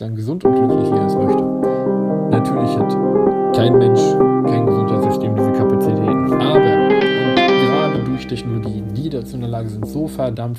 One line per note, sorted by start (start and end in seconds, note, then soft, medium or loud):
0.45 7.91 C2 medium
0.45 1.62 C3 medium
0.45 7.91 C3 medium
0.45 4.17 D#4 medium
0.45 0.63 G4 loud
0.45 2.31 G4 medium
0.68 1.86 D#3 medium
0.68 0.87 F4 medium
0.92 1.85 G3 medium
0.92 1.25 G4 medium
1.16 1.61 C4 medium
1.28 1.37 G#4 medium
1.62 2.80 C4 medium
1.62 2.29 G4 medium
1.86 2.78 G3 medium
2.10 2.55 D#3 medium
2.32 3.50 C3 medium
2.32 4.18 F4 medium
2.32 2.51 G4 loud
2.56 3.73 D#3 medium
2.56 2.75 F4 medium
2.80 3.72 G3 medium
2.80 3.13 G4 medium
3.03 3.48 C4 medium
3.15 3.24 G#4 medium
3.26 3.60 G4 medium
3.50 4.20 C4 medium
3.62 3.71 F4 medium
3.74 4.20 G3 medium
3.74 4.18 G4 medium
3.97 4.20 D#3 medium
4.20 5.37 C3 medium
4.20 7.91 D#4 medium
4.20 4.39 G4 loud
4.20 7.92 G4 medium
4.44 5.61 D#3 medium
4.44 4.62 F4 medium
4.67 5.60 G3 medium
4.67 5.00 G4 medium
4.91 5.36 C4 medium
5.02 5.11 G#4 medium
5.38 6.55 C4 medium
5.38 6.04 G4 medium
5.61 6.53 G3 medium
5.84 6.30 D#3 medium
6.07 7.25 C3 medium
6.07 6.26 G4 medium
6.31 7.48 D#3 medium
6.31 6.50 F4 medium
6.55 7.47 G3 medium
6.55 6.88 G4 medium
6.78 7.23 C4 medium
6.90 6.99 G#4 medium
7.01 7.34 G4 loud
7.25 7.95 C4 medium
7.37 7.46 F4 medium
7.48 7.95 G3 medium
7.48 7.92 G4 medium
7.72 7.96 D#3 medium
7.95 8.44 C2 loud
8.42 8.55 B1 loud
8.54 8.65 C2 loud
8.66 9.61 C2 loud
9.59 9.82 B1 loud
9.83 10.35 C2 loud